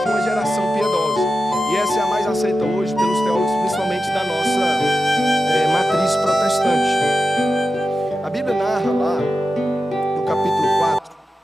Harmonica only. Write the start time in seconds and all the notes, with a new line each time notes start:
0.06 F5
0.44 A5
0.81 C6
1.17 A5
1.54 C6
1.90 A5
2.98 B5
3.36 A5
3.73 G5
5.92 E5
6.26 E5
6.64 G5
10.26 A5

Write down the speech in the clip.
de uma geração piedosa. E essa é a mais aceita hoje pelos teólogos, principalmente da nossa é, matriz protestante. A Bíblia narra lá, no capítulo 4,